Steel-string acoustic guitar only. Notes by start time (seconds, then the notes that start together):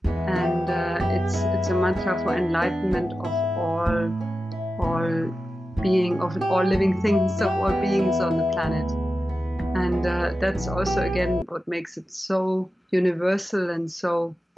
0.06 E2 E3 G#3 B3 E4
0.35 E4 G4
0.67 E4 G4
1.00 E2 E4 G4
1.33 G#3 E4
1.66 G#3 E4
1.93 E2 G#3
1.97 E4
2.28 B3 D4
2.62 B3 D4
2.91 E2 B3
3.24 E4
3.85 A2
4.21 C#4
4.52 E4
4.84 A2 C#4
5.78 A2
6.11 C#4
6.41 G4
6.73 A2 A4
7.07 E4
7.39 G4
7.68 E2 E3 G#3 B3 G4
7.99 E4
8.31 E4
8.63 E2
9.29 B3
9.59 E2
9.92 G#3
10.22 B3
10.55 E2
10.86 G4
11.19 E4